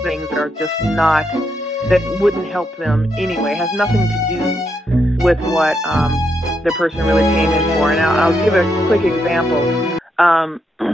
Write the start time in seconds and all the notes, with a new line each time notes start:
Already playing: C#2 C#5
0.31 A3 C#4 F#4 A4 C#5
0.57 E5
0.82 G#1 G#2 F5
1.33 B3 C#4 F4 C#5
1.85 A1 A2
2.35 A3 C#4 F#4 C#5
2.87 A1 A2
3.12 E5
3.36 A3 C#4 E4 C#5 G#5
3.89 A1 A2 F#5
4.40 F#3 C#4 A4 C#5 F#5
4.67 G#5
4.92 B1 B2
5.19 F#5
5.42 F#3 D#4 F#4 B4 A5
5.94 E1 E2 G#5
6.45 E3 E4 G#4 B4 G#5
6.70 B5
6.94 C#2 E3 E4 G#4 G#5
6.98 C#5
7.48 B4
7.71 E5
7.98 F#1 F#2 F#3 E4 F#4 A4 D#5
8.50 F#3 E4 F#4 A4 C#5
9.04 B1 B2 F#3 E4 F#4 B4
9.60 B2
9.87 E3